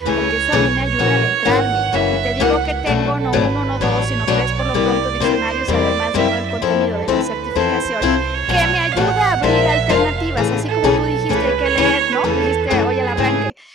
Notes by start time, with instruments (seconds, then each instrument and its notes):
Already playing: violin B4
0.06 upright bass C#2, steel-string acoustic guitar C#3 E3 A3 C#4 G#4, violin C#5
0.52 upright bass B1, steel-string acoustic guitar C#3 E3 A3 C#4 G#4
0.86 violin C#5
0.99 upright bass A#1, steel-string acoustic guitar C#3 E3 A#3 C#4 F#4
1.29 muted upright bass stroke
1.45 upright bass G#1, steel-string acoustic guitar C#3 E3 A#3 C#4 F#4
1.50 violin F#5
1.93 upright bass F#1, steel-string acoustic guitar C#3 E3 A#3 C#4 F#4, violin E5
2.40 upright bass C#2, steel-string acoustic guitar C#3 E3 A#3 C#4 F#4, violin F#5
2.86 upright bass B1, steel-string acoustic guitar B2 F#3 A3 D4 F#4
3.19 violin A4
3.33 upright bass G#1, steel-string acoustic guitar B2 F#3 A3 D4 F#4, violin B4
3.80 upright bass A1, steel-string acoustic guitar B2 F#3 A3 D4 F#4, violin C#5
4.27 upright bass B1, steel-string acoustic guitar B2 F#3 A3 D4 F#4
4.59 violin D5
4.74 upright bass C2, steel-string acoustic guitar C3 G3 A#3 E4 G4
5.20 upright bass D2, steel-string acoustic guitar C3 G3 A#3 E4 G4
5.24 violin C5
5.65 upright bass E2, steel-string acoustic guitar C3 G3 A#3 E4 G4, violin C5
5.70 violin D5
6.14 upright bass F#2, steel-string acoustic guitar C3 G3 A#3 E4 G4, violin E5
6.61 upright bass F2, steel-string acoustic guitar F3 C4 E4 A4
6.94 violin A4
7.07 upright bass D2, steel-string acoustic guitar F3 C4 E4 A4
7.13 violin B4
7.55 upright bass E2, steel-string acoustic guitar F3 C4 E4 A4, violin C5
7.84 muted upright bass stroke
8.01 upright bass C2, steel-string acoustic guitar F3 C4 E4 A4
8.34 violin C#5
8.48 upright bass B1, steel-string acoustic guitar B2 F#3 A3 D4 F#4
8.92 upright bass A1, violin F5
8.96 steel-string acoustic guitar B2 F#3 A3 D4 F#4, violin F#5
9.42 upright bass A#1, steel-string acoustic guitar F3 G#3 D4 F4 A#4, violin E5
9.89 upright bass F1, steel-string acoustic guitar F3 G#3 D4 F4 A#4, violin F5
10.36 upright bass A1, steel-string acoustic guitar C#3 E3 A3 C#4 G#4
10.68 violin A4
10.83 upright bass B1, steel-string acoustic guitar C#3 E3 A3 C#4 G#4
11.29 upright bass C#2, steel-string acoustic guitar C#3 E3 A3 C#4 G#4
11.35 violin B4
11.65 violin C#5
11.77 upright bass D2, steel-string acoustic guitar C#3 E3 A3 C#4 G#4
12.12 violin B4
12.24 upright bass E2, steel-string acoustic guitar C#3 E3 A3 C#4 G#4
12.28 violin A4
12.68 upright bass F#2, steel-string acoustic guitar C#3 E3 A3 C#4 G#4, violin G#4
12.75 violin A4
13.04 violin G#4
13.17 upright bass G#2, steel-string acoustic guitar C#3 E3 A3 C#4 G#4